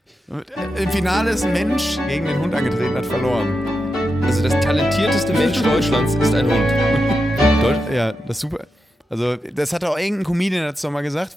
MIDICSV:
0, 0, Header, 1, 9, 480
1, 0, Start_track
1, 0, Key_signature, 2, "major"
1, 0, Tempo, 563910
1, 481, Time_signature, 6, 3, 24, 8
1, 4798, Tempo, 587659
1, 7619, End_track
2, 0, Start_track
2, 0, Title_t, "Violin section"
2, 0, Program_c, 0, 48
2, 484, Note_on_c, 0, 81, 39
2, 552, Note_off_c, 0, 81, 0
2, 730, Note_on_c, 0, 81, 39
2, 798, Note_off_c, 0, 81, 0
2, 977, Note_on_c, 0, 81, 35
2, 1045, Note_off_c, 0, 81, 0
2, 1217, Note_on_c, 0, 81, 40
2, 1285, Note_off_c, 0, 81, 0
2, 1458, Note_on_c, 0, 81, 38
2, 1526, Note_off_c, 0, 81, 0
2, 1698, Note_on_c, 0, 81, 38
2, 1766, Note_off_c, 0, 81, 0
2, 1930, Note_on_c, 0, 83, 41
2, 1998, Note_off_c, 0, 83, 0
2, 2169, Note_on_c, 0, 83, 41
2, 2238, Note_off_c, 0, 83, 0
2, 2408, Note_on_c, 0, 83, 38
2, 2476, Note_off_c, 0, 83, 0
2, 2649, Note_on_c, 0, 81, 47
2, 2717, Note_off_c, 0, 81, 0
2, 2887, Note_on_c, 0, 81, 45
2, 2955, Note_off_c, 0, 81, 0
2, 3121, Note_on_c, 0, 81, 48
2, 3189, Note_off_c, 0, 81, 0
2, 3360, Note_on_c, 0, 81, 48
2, 3428, Note_off_c, 0, 81, 0
2, 3591, Note_on_c, 0, 81, 49
2, 3660, Note_off_c, 0, 81, 0
2, 3838, Note_on_c, 0, 81, 49
2, 3906, Note_off_c, 0, 81, 0
2, 4067, Note_on_c, 0, 79, 56
2, 4135, Note_off_c, 0, 79, 0
2, 4307, Note_on_c, 0, 79, 62
2, 4375, Note_off_c, 0, 79, 0
2, 4549, Note_on_c, 0, 79, 58
2, 4617, Note_off_c, 0, 79, 0
2, 4795, Note_on_c, 0, 79, 62
2, 4861, Note_off_c, 0, 79, 0
2, 5023, Note_on_c, 0, 79, 64
2, 5089, Note_off_c, 0, 79, 0
2, 5261, Note_on_c, 0, 79, 55
2, 5326, Note_off_c, 0, 79, 0
2, 5496, Note_on_c, 0, 79, 62
2, 5561, Note_off_c, 0, 79, 0
2, 5733, Note_on_c, 0, 79, 62
2, 5798, Note_off_c, 0, 79, 0
2, 5981, Note_on_c, 0, 79, 55
2, 6047, Note_off_c, 0, 79, 0
2, 6229, Note_on_c, 0, 74, 65
2, 6499, Note_off_c, 0, 74, 0
2, 7619, End_track
3, 0, Start_track
3, 0, Title_t, "Clarinet"
3, 0, Program_c, 1, 71
3, 482, Note_on_c, 1, 66, 50
3, 590, Note_off_c, 1, 66, 0
3, 720, Note_on_c, 1, 67, 52
3, 829, Note_off_c, 1, 67, 0
3, 965, Note_on_c, 1, 69, 58
3, 1019, Note_off_c, 1, 69, 0
3, 1085, Note_on_c, 1, 71, 52
3, 1138, Note_off_c, 1, 71, 0
3, 1204, Note_on_c, 1, 73, 60
3, 1311, Note_off_c, 1, 73, 0
3, 1441, Note_on_c, 1, 74, 66
3, 1676, Note_off_c, 1, 74, 0
3, 1680, Note_on_c, 1, 73, 62
3, 1788, Note_off_c, 1, 73, 0
3, 1916, Note_on_c, 1, 71, 62
3, 2024, Note_off_c, 1, 71, 0
3, 2152, Note_on_c, 1, 69, 65
3, 2626, Note_off_c, 1, 69, 0
3, 2633, Note_on_c, 1, 67, 67
3, 2691, Note_on_c, 1, 69, 55
3, 2704, Note_off_c, 1, 67, 0
3, 2756, Note_on_c, 1, 67, 65
3, 2768, Note_off_c, 1, 69, 0
3, 3345, Note_off_c, 1, 67, 0
3, 3350, Note_on_c, 1, 69, 74
3, 3459, Note_off_c, 1, 69, 0
3, 3593, Note_on_c, 1, 71, 70
3, 3701, Note_off_c, 1, 71, 0
3, 3836, Note_on_c, 1, 73, 79
3, 3953, Note_off_c, 1, 73, 0
3, 3962, Note_on_c, 1, 74, 78
3, 4014, Note_off_c, 1, 74, 0
3, 4078, Note_on_c, 1, 76, 89
3, 4312, Note_off_c, 1, 76, 0
3, 4318, Note_on_c, 1, 73, 86
3, 4425, Note_off_c, 1, 73, 0
3, 4558, Note_on_c, 1, 71, 72
3, 4666, Note_off_c, 1, 71, 0
3, 4795, Note_on_c, 1, 69, 84
3, 4901, Note_off_c, 1, 69, 0
3, 5027, Note_on_c, 1, 67, 85
3, 5134, Note_off_c, 1, 67, 0
3, 5260, Note_on_c, 1, 69, 84
3, 5315, Note_off_c, 1, 69, 0
3, 5380, Note_on_c, 1, 71, 80
3, 5435, Note_off_c, 1, 71, 0
3, 5497, Note_on_c, 1, 73, 98
3, 6213, Note_off_c, 1, 73, 0
3, 6230, Note_on_c, 1, 74, 77
3, 6434, Note_off_c, 1, 74, 0
3, 7619, End_track
4, 0, Start_track
4, 0, Title_t, "Marimba"
4, 0, Program_c, 2, 12
4, 478, Note_on_c, 2, 66, 41
4, 704, Note_off_c, 2, 66, 0
4, 722, Note_on_c, 2, 67, 45
4, 946, Note_off_c, 2, 67, 0
4, 968, Note_on_c, 2, 69, 47
4, 1078, Note_off_c, 2, 69, 0
4, 1083, Note_on_c, 2, 71, 46
4, 1195, Note_off_c, 2, 71, 0
4, 1209, Note_on_c, 2, 73, 52
4, 1429, Note_off_c, 2, 73, 0
4, 1450, Note_on_c, 2, 74, 54
4, 1669, Note_off_c, 2, 74, 0
4, 1689, Note_on_c, 2, 73, 52
4, 1907, Note_off_c, 2, 73, 0
4, 1926, Note_on_c, 2, 71, 51
4, 2145, Note_off_c, 2, 71, 0
4, 2163, Note_on_c, 2, 69, 48
4, 2607, Note_off_c, 2, 69, 0
4, 2642, Note_on_c, 2, 67, 57
4, 3324, Note_off_c, 2, 67, 0
4, 3354, Note_on_c, 2, 69, 63
4, 3578, Note_off_c, 2, 69, 0
4, 3588, Note_on_c, 2, 71, 57
4, 3814, Note_off_c, 2, 71, 0
4, 3830, Note_on_c, 2, 73, 75
4, 3944, Note_off_c, 2, 73, 0
4, 3955, Note_on_c, 2, 74, 68
4, 4066, Note_off_c, 2, 74, 0
4, 4073, Note_on_c, 2, 76, 71
4, 4297, Note_off_c, 2, 76, 0
4, 4314, Note_on_c, 2, 73, 78
4, 4538, Note_off_c, 2, 73, 0
4, 4558, Note_on_c, 2, 71, 61
4, 4782, Note_off_c, 2, 71, 0
4, 4803, Note_on_c, 2, 69, 68
4, 5018, Note_off_c, 2, 69, 0
4, 5037, Note_on_c, 2, 67, 70
4, 5253, Note_off_c, 2, 67, 0
4, 5269, Note_on_c, 2, 69, 78
4, 5378, Note_off_c, 2, 69, 0
4, 5389, Note_on_c, 2, 71, 71
4, 5498, Note_off_c, 2, 71, 0
4, 5505, Note_on_c, 2, 73, 70
4, 6199, Note_off_c, 2, 73, 0
4, 6236, Note_on_c, 2, 74, 71
4, 6503, Note_off_c, 2, 74, 0
4, 7619, End_track
5, 0, Start_track
5, 0, Title_t, "Violin section"
5, 0, Program_c, 3, 48
5, 479, Note_on_c, 3, 66, 39
5, 547, Note_off_c, 3, 66, 0
5, 730, Note_on_c, 3, 66, 40
5, 798, Note_off_c, 3, 66, 0
5, 958, Note_on_c, 3, 66, 40
5, 1026, Note_off_c, 3, 66, 0
5, 1198, Note_on_c, 3, 66, 41
5, 1266, Note_off_c, 3, 66, 0
5, 1439, Note_on_c, 3, 66, 39
5, 1507, Note_off_c, 3, 66, 0
5, 1674, Note_on_c, 3, 66, 40
5, 1742, Note_off_c, 3, 66, 0
5, 1920, Note_on_c, 3, 66, 43
5, 1988, Note_off_c, 3, 66, 0
5, 2161, Note_on_c, 3, 66, 40
5, 2229, Note_off_c, 3, 66, 0
5, 2394, Note_on_c, 3, 66, 42
5, 2462, Note_off_c, 3, 66, 0
5, 2636, Note_on_c, 3, 64, 48
5, 2704, Note_off_c, 3, 64, 0
5, 2878, Note_on_c, 3, 64, 46
5, 2946, Note_off_c, 3, 64, 0
5, 3114, Note_on_c, 3, 64, 42
5, 3182, Note_off_c, 3, 64, 0
5, 3351, Note_on_c, 3, 66, 54
5, 3419, Note_off_c, 3, 66, 0
5, 3594, Note_on_c, 3, 66, 51
5, 3662, Note_off_c, 3, 66, 0
5, 3824, Note_on_c, 3, 66, 54
5, 3892, Note_off_c, 3, 66, 0
5, 4075, Note_on_c, 3, 64, 62
5, 4143, Note_off_c, 3, 64, 0
5, 4316, Note_on_c, 3, 64, 57
5, 4384, Note_off_c, 3, 64, 0
5, 4554, Note_on_c, 3, 64, 57
5, 4622, Note_off_c, 3, 64, 0
5, 4796, Note_on_c, 3, 64, 65
5, 4862, Note_off_c, 3, 64, 0
5, 5024, Note_on_c, 3, 64, 61
5, 5090, Note_off_c, 3, 64, 0
5, 5266, Note_on_c, 3, 64, 64
5, 5331, Note_off_c, 3, 64, 0
5, 5500, Note_on_c, 3, 64, 65
5, 5565, Note_off_c, 3, 64, 0
5, 5745, Note_on_c, 3, 64, 56
5, 5810, Note_off_c, 3, 64, 0
5, 5986, Note_on_c, 3, 64, 54
5, 6052, Note_off_c, 3, 64, 0
5, 6228, Note_on_c, 3, 66, 68
5, 6498, Note_off_c, 3, 66, 0
5, 7619, End_track
6, 0, Start_track
6, 0, Title_t, "Viola section"
6, 0, Program_c, 4, 48
6, 479, Note_on_c, 4, 62, 36
6, 547, Note_off_c, 4, 62, 0
6, 721, Note_on_c, 4, 62, 41
6, 789, Note_off_c, 4, 62, 0
6, 960, Note_on_c, 4, 62, 34
6, 1028, Note_off_c, 4, 62, 0
6, 1198, Note_on_c, 4, 62, 41
6, 1266, Note_off_c, 4, 62, 0
6, 1445, Note_on_c, 4, 62, 35
6, 1513, Note_off_c, 4, 62, 0
6, 1683, Note_on_c, 4, 62, 37
6, 1751, Note_off_c, 4, 62, 0
6, 1925, Note_on_c, 4, 62, 41
6, 1994, Note_off_c, 4, 62, 0
6, 2162, Note_on_c, 4, 62, 44
6, 2231, Note_off_c, 4, 62, 0
6, 2398, Note_on_c, 4, 62, 40
6, 2466, Note_off_c, 4, 62, 0
6, 2640, Note_on_c, 4, 61, 43
6, 2708, Note_off_c, 4, 61, 0
6, 2884, Note_on_c, 4, 61, 42
6, 2952, Note_off_c, 4, 61, 0
6, 3118, Note_on_c, 4, 61, 44
6, 3186, Note_off_c, 4, 61, 0
6, 3356, Note_on_c, 4, 62, 52
6, 3424, Note_off_c, 4, 62, 0
6, 3595, Note_on_c, 4, 62, 49
6, 3663, Note_off_c, 4, 62, 0
6, 3831, Note_on_c, 4, 62, 46
6, 3899, Note_off_c, 4, 62, 0
6, 4069, Note_on_c, 4, 59, 53
6, 4138, Note_off_c, 4, 59, 0
6, 4309, Note_on_c, 4, 59, 52
6, 4377, Note_off_c, 4, 59, 0
6, 4551, Note_on_c, 4, 59, 53
6, 4619, Note_off_c, 4, 59, 0
6, 4796, Note_on_c, 4, 62, 65
6, 4861, Note_off_c, 4, 62, 0
6, 5027, Note_on_c, 4, 62, 64
6, 5092, Note_off_c, 4, 62, 0
6, 5263, Note_on_c, 4, 62, 61
6, 5329, Note_off_c, 4, 62, 0
6, 5499, Note_on_c, 4, 59, 62
6, 5564, Note_off_c, 4, 59, 0
6, 5739, Note_on_c, 4, 59, 55
6, 5804, Note_off_c, 4, 59, 0
6, 5983, Note_on_c, 4, 59, 51
6, 6048, Note_off_c, 4, 59, 0
6, 6229, Note_on_c, 4, 57, 67
6, 6499, Note_off_c, 4, 57, 0
6, 7619, End_track
7, 0, Start_track
7, 0, Title_t, "French horn section"
7, 0, Program_c, 5, 60
7, 486, Note_on_c, 5, 54, 43
7, 486, Note_on_c, 5, 62, 46
7, 2607, Note_off_c, 5, 54, 0
7, 2607, Note_off_c, 5, 62, 0
7, 2638, Note_on_c, 5, 57, 51
7, 2638, Note_on_c, 5, 61, 51
7, 3354, Note_on_c, 5, 62, 56
7, 3357, Note_off_c, 5, 61, 0
7, 4059, Note_off_c, 5, 62, 0
7, 4073, Note_on_c, 5, 64, 61
7, 4074, Note_off_c, 5, 57, 0
7, 4076, Note_on_c, 5, 55, 64
7, 4797, Note_off_c, 5, 64, 0
7, 4797, Note_on_c, 5, 62, 69
7, 5490, Note_off_c, 5, 62, 0
7, 5504, Note_on_c, 5, 59, 71
7, 5957, Note_off_c, 5, 55, 0
7, 5988, Note_off_c, 5, 59, 0
7, 6225, Note_on_c, 5, 54, 72
7, 6225, Note_on_c, 5, 62, 68
7, 6431, Note_off_c, 5, 54, 0
7, 6431, Note_off_c, 5, 62, 0
7, 7619, End_track
8, 0, Start_track
8, 0, Title_t, "Cello section"
8, 0, Program_c, 6, 48
8, 479, Note_on_c, 6, 54, 53
8, 547, Note_off_c, 6, 54, 0
8, 725, Note_on_c, 6, 55, 46
8, 960, Note_off_c, 6, 55, 0
8, 963, Note_on_c, 6, 57, 46
8, 1081, Note_off_c, 6, 57, 0
8, 1084, Note_on_c, 6, 59, 44
8, 1204, Note_off_c, 6, 59, 0
8, 1204, Note_on_c, 6, 61, 52
8, 1438, Note_off_c, 6, 61, 0
8, 1442, Note_on_c, 6, 62, 50
8, 1681, Note_off_c, 6, 62, 0
8, 1683, Note_on_c, 6, 61, 52
8, 1920, Note_off_c, 6, 61, 0
8, 1920, Note_on_c, 6, 59, 58
8, 2154, Note_off_c, 6, 59, 0
8, 2158, Note_on_c, 6, 57, 48
8, 2629, Note_off_c, 6, 57, 0
8, 2637, Note_on_c, 6, 55, 56
8, 3341, Note_off_c, 6, 55, 0
8, 3359, Note_on_c, 6, 57, 69
8, 3427, Note_off_c, 6, 57, 0
8, 3595, Note_on_c, 6, 59, 64
8, 3663, Note_off_c, 6, 59, 0
8, 3833, Note_on_c, 6, 61, 62
8, 3882, Note_off_c, 6, 61, 0
8, 3952, Note_on_c, 6, 62, 62
8, 4071, Note_off_c, 6, 62, 0
8, 4074, Note_on_c, 6, 64, 71
8, 4142, Note_off_c, 6, 64, 0
8, 4315, Note_on_c, 6, 61, 70
8, 4383, Note_off_c, 6, 61, 0
8, 4556, Note_on_c, 6, 59, 67
8, 4624, Note_off_c, 6, 59, 0
8, 4794, Note_on_c, 6, 57, 81
8, 4859, Note_off_c, 6, 57, 0
8, 5030, Note_on_c, 6, 55, 68
8, 5096, Note_off_c, 6, 55, 0
8, 5266, Note_on_c, 6, 57, 71
8, 5382, Note_off_c, 6, 57, 0
8, 5384, Note_on_c, 6, 59, 69
8, 5502, Note_off_c, 6, 59, 0
8, 5504, Note_on_c, 6, 61, 80
8, 6217, Note_off_c, 6, 61, 0
8, 6233, Note_on_c, 6, 50, 74
8, 6501, Note_off_c, 6, 50, 0
8, 7619, End_track
9, 0, Start_track
9, 0, Title_t, "Double bass section"
9, 0, Program_c, 7, 48
9, 482, Note_on_c, 7, 38, 52
9, 1119, Note_off_c, 7, 38, 0
9, 1206, Note_on_c, 7, 38, 46
9, 1837, Note_off_c, 7, 38, 0
9, 1919, Note_on_c, 7, 31, 57
9, 2553, Note_off_c, 7, 31, 0
9, 2637, Note_on_c, 7, 31, 49
9, 3271, Note_off_c, 7, 31, 0
9, 3353, Note_on_c, 7, 30, 66
9, 3988, Note_off_c, 7, 30, 0
9, 4070, Note_on_c, 7, 31, 67
9, 4710, Note_off_c, 7, 31, 0
9, 4792, Note_on_c, 7, 33, 81
9, 5417, Note_off_c, 7, 33, 0
9, 5500, Note_on_c, 7, 33, 74
9, 6144, Note_off_c, 7, 33, 0
9, 6225, Note_on_c, 7, 38, 76
9, 6497, Note_off_c, 7, 38, 0
9, 7619, End_track
0, 0, End_of_file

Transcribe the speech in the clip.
Im Finale ist ein Mensch gegen den Hund angetreten, hat verloren. Also das talentierteste Mensch Deutschlands ist ein Hund. Deutsch, ja, das super. Also, das hat auch irgendein Comedian dazu mal gesagt.